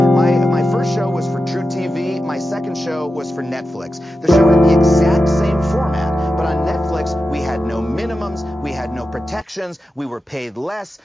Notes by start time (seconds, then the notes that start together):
Already playing: C3 F3 G3 F5
4.28 D2 F3 E4
4.33 D5